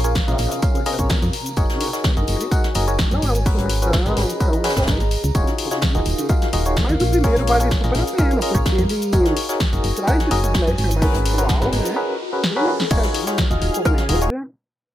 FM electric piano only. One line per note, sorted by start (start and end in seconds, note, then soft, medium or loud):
0.04 0.20 C#4 medium
0.04 0.20 F4 medium
0.04 0.20 G#4 medium
0.04 0.20 A#4 medium
0.04 0.20 C#5 medium
0.28 0.60 C#4 medium
0.28 0.60 F4 medium
0.28 0.60 G#4 medium
0.28 0.60 A#4 medium
0.28 0.60 D#5 medium
0.63 0.80 C#4 medium
0.63 0.80 F4 medium
0.63 0.80 G#4 medium
0.63 0.80 A#4 medium
0.63 0.80 F5 loud
0.86 0.96 C#4 medium
0.86 0.96 F4 medium
0.86 0.96 G#4 medium
0.86 0.96 A#4 medium
0.86 0.96 D#5 medium
0.99 1.15 C#4 medium
0.99 1.15 F4 medium
0.99 1.15 G#4 medium
0.99 1.15 A#4 medium
0.99 1.15 C#5 medium
1.57 1.90 D#4 medium
1.57 1.90 F#4 medium
1.57 1.90 G#4 medium
1.57 1.90 A#4 medium
1.57 1.90 C#5 loud
1.93 2.09 D#4 medium
1.93 2.09 F#4 medium
1.93 2.09 G#4 medium
1.93 2.09 A#4 medium
1.93 2.09 C#5 medium
2.17 2.49 D#4 medium
2.17 2.49 F#4 medium
2.17 2.49 G#4 medium
2.17 2.49 A#4 medium
2.17 2.49 D#5 medium
2.52 2.69 D#4 medium
2.52 2.69 F#4 medium
2.52 2.69 G#4 medium
2.52 2.69 A#4 medium
2.52 2.69 F#5 loud
2.75 2.85 D#4 medium
2.75 2.85 F#4 medium
2.75 2.85 G#4 medium
2.75 2.85 A#4 medium
2.75 2.85 D#5 medium
2.88 3.04 D#4 medium
2.88 3.04 F#4 medium
2.88 3.04 G#4 medium
2.88 3.04 A#4 medium
2.88 3.04 C#5 medium
3.46 3.79 C#4 medium
3.46 3.79 F#4 medium
3.46 3.79 G#4 medium
3.46 3.79 A#4 medium
3.46 3.79 B4 loud
3.82 3.98 C#4 medium
3.82 3.98 F#4 medium
3.82 3.98 G#4 medium
3.82 3.98 A#4 medium
3.82 3.98 B4 medium
4.06 4.38 C#4 medium
4.06 4.38 F#4 medium
4.06 4.38 G#4 medium
4.06 4.38 A#4 medium
4.06 4.38 B4 medium
4.40 4.57 C#4 medium
4.40 4.57 F#4 medium
4.40 4.57 G#4 medium
4.40 4.57 A#4 medium
4.40 4.57 B4 loud
4.64 4.74 C#4 medium
4.64 4.74 F#4 medium
4.64 4.74 G#4 medium
4.64 4.74 A#4 medium
4.64 4.74 B4 medium
4.77 4.93 C#4 medium
4.77 4.93 F#4 medium
4.77 4.93 G#4 medium
4.77 4.93 A#4 medium
4.77 4.93 B4 medium
5.35 5.68 D#4 medium
5.35 5.68 F4 medium
5.35 5.68 F#4 medium
5.35 5.68 G#4 medium
5.35 5.68 C#5 loud
5.71 5.87 D#4 medium
5.71 5.87 F4 medium
5.71 5.87 F#4 medium
5.71 5.87 G#4 medium
5.71 5.87 C#5 medium
5.95 6.27 D#4 medium
5.95 6.27 F4 medium
5.95 6.27 F#4 medium
5.95 6.27 G#4 medium
5.95 6.27 D#5 medium
6.29 6.46 D#4 medium
6.29 6.46 F4 medium
6.29 6.46 F#4 medium
6.29 6.46 G#4 medium
6.29 6.46 F5 loud
6.53 6.63 D#4 medium
6.53 6.63 F4 medium
6.53 6.63 F#4 medium
6.53 6.63 G#4 medium
6.53 6.63 D#5 medium
6.66 6.82 D#4 medium
6.66 6.82 F4 medium
6.66 6.82 F#4 medium
6.66 6.82 G#4 medium
6.66 6.82 C#5 medium
7.24 7.57 C#4 medium
7.24 7.57 F4 medium
7.24 7.57 G#4 medium
7.24 7.57 A#4 medium
7.24 7.57 C#5 loud
7.60 7.76 C#4 medium
7.60 7.76 F4 medium
7.60 7.76 G#4 medium
7.60 7.76 A#4 medium
7.60 7.76 C#5 medium
7.84 8.16 C#4 medium
7.84 8.16 F4 medium
7.84 8.16 G#4 medium
7.84 8.16 A#4 medium
7.84 8.16 D#5 medium
8.18 8.35 C#4 medium
8.18 8.35 F4 medium
8.18 8.35 G#4 medium
8.18 8.35 A#4 medium
8.18 8.35 F5 loud
8.42 8.52 C#4 medium
8.42 8.52 F4 medium
8.42 8.52 G#4 medium
8.42 8.52 A#4 medium
8.42 8.52 D#5 medium
8.55 8.71 C#4 medium
8.55 8.71 F4 medium
8.55 8.71 G#4 medium
8.55 8.71 A#4 medium
8.55 8.71 C#5 medium
9.13 9.46 D#4 medium
9.13 9.46 F#4 medium
9.13 9.46 G#4 medium
9.13 9.46 A#4 medium
9.13 9.46 C#5 loud
9.49 9.65 D#4 medium
9.49 9.65 F#4 medium
9.49 9.65 G#4 medium
9.49 9.65 A#4 medium
9.49 9.65 C#5 medium
9.73 10.05 D#4 medium
9.73 10.05 F#4 medium
9.73 10.05 G#4 medium
9.73 10.05 A#4 medium
9.73 10.05 D#5 medium
10.07 10.24 D#4 medium
10.07 10.24 F#4 medium
10.07 10.24 G#4 medium
10.07 10.24 A#4 medium
10.07 10.24 F#5 loud
10.31 10.41 D#4 medium
10.31 10.41 F#4 medium
10.31 10.41 G#4 medium
10.31 10.41 A#4 medium
10.31 10.41 D#5 medium
10.44 10.60 D#4 medium
10.44 10.60 F#4 medium
10.44 10.60 G#4 medium
10.44 10.60 A#4 medium
10.44 10.60 C#5 medium
11.02 11.35 C#4 medium
11.02 11.35 F#4 medium
11.02 11.35 G#4 medium
11.02 11.35 A#4 medium
11.02 11.35 B4 loud
11.38 11.54 C#4 medium
11.38 11.54 F#4 medium
11.38 11.54 G#4 medium
11.38 11.54 A#4 medium
11.38 11.54 B4 medium
11.62 11.94 C#4 medium
11.62 11.94 F#4 medium
11.62 11.94 G#4 medium
11.62 11.94 A#4 medium
11.62 11.94 B4 medium
11.96 12.13 C#4 medium
11.96 12.13 F#4 medium
11.96 12.13 G#4 medium
11.96 12.13 A#4 medium
11.96 12.13 B4 loud
12.33 12.42 C#4 medium
12.33 12.42 F#4 medium
12.33 12.42 G#4 medium
12.33 12.42 A#4 medium
12.33 12.42 B4 medium
12.56 12.66 C#4 loud
12.56 12.66 F#4 medium
12.56 12.66 G#4 medium
12.56 12.66 A#4 medium
12.56 12.66 B4 loud
12.67 12.78 C#4 medium
12.67 12.78 F#4 medium
12.67 12.78 G#4 medium
12.67 12.78 A#4 medium
12.67 12.78 B4 medium
12.91 13.24 D#4 medium
12.91 13.24 F4 medium
12.91 13.24 F#4 medium
12.91 13.24 G#4 medium
12.91 13.24 C#5 loud
13.27 13.43 D#4 medium
13.27 13.43 F4 medium
13.27 13.43 F#4 medium
13.27 13.43 G#4 medium
13.27 13.43 C#5 medium
13.51 13.83 D#4 medium
13.51 13.83 F4 medium
13.51 13.83 F#4 medium
13.51 13.83 G#4 medium
13.51 13.83 D#5 medium
13.85 14.02 D#4 medium
13.85 14.02 F4 medium
13.85 14.02 F#4 medium
13.85 14.02 G#4 medium
13.85 14.02 F5 loud
14.09 14.19 D#4 medium
14.09 14.19 F4 medium
14.09 14.19 F#4 medium
14.09 14.19 G#4 medium
14.09 14.19 D#5 medium
14.22 14.30 D#4 medium
14.22 14.30 F4 medium
14.22 14.30 F#4 medium
14.22 14.30 G#4 medium
14.22 14.30 C#5 medium